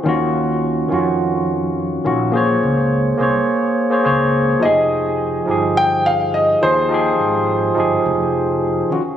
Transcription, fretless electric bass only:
X:1
M:4/4
L:1/8
Q:1/4=105
K:Fm
V:1 name="Fretless electric bass" clef=bass
E,,3 F,,4 B,,,- | B,,, D,,2 C,, z2 D,,2 | F,,,3 G,,,4 E,,- | E,, A,,,2 G,,, F,,,3 z |]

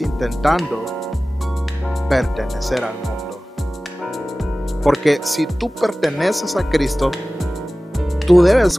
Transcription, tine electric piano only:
X:1
M:4/4
L:1/16
Q:"Swing 16ths" 1/4=110
K:F#
V:1 name="Tine electric piano"
[F,CEA]3 [F,CEA]3 [F,CEA]2 z2 [F,CEA]3 [F,CEA]3 | [F,CEA]3 [F,CEA]3 [F,CEA]2 z2 [F,CEA]3 [F,DAB]3 | [F,DAB]3 [F,DAB]3 [F,DAB]2 z2 [F,DAB]3 [F,DAB]3 | [F,DAB]3 [F,DAB]3 [F,DAB]2 z2 [F,DAB]3 [F,DAB]3 |]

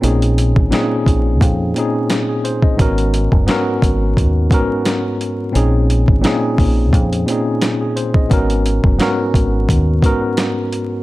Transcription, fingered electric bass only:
X:1
M:4/4
L:1/16
Q:"Swing 16ths" 1/4=87
K:A#phr
V:1 name="Fingered electric bass" clef=bass
A,,,3 G,,, z2 A,,,2 E,,2 z6 | G,,,3 F,,, z2 G,,,2 D,,2 z6 | A,,,3 G,,, z2 A,,,2 E,,2 z6 | G,,,3 F,,, z2 G,,,2 D,,2 z6 |]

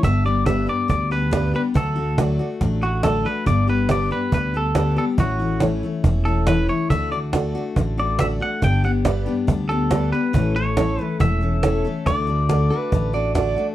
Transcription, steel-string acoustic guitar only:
X:1
M:4/4
L:1/8
Q:1/4=140
K:D
V:1 name="Steel-string acoustic guitar"
[G,,D,G,B,DG] [G,B,DG] [G,,D,G,B,DG] [G,B,DG] [G,B,DG] [G,B,DG] [G,,D,G,B,DG] [G,B,DG] | [D,F,A,DF] [A,DF] [D,F,A,DF] [A,DF] [F,A,DF] [A,DF] [D,F,A,DF] [A,DF] | [G,,D,G,B,DG] [G,B,DG] [G,,D,G,B,DG] [G,B,DG] [G,B,DG] [G,B,DG] [G,,D,G,B,DG] [G,B,DG] | [A,,E,A,CE] [A,CE] [A,,E,A,CE] [A,CE] [E,A,CE] [A,CE] [A,,E,A,CE] [A,CE] |
[D,A,DF] [A,DF] [D,A,DF] [A,DF] [D,A,DF] [A,DF] [D,A,DF] [A,DF] | [G,,D,G,B,DG] [G,B,DG] [G,,D,G,B,DG] [G,B,DG] [G,B,DG] [G,B,DG] [G,,D,G,B,DG] [G,B,DG] | [A,,E,A,CA] [A,CA] [A,,E,A,CA] [A,CA] [E,A,CA] [A,CA] [A,,E,A,CA] [A,CA] | [D,A,DF] [A,DF] [D,A,DF] [A,DF] [D,A,DF] [A,DF] [D,A,DF] [A,DF] |]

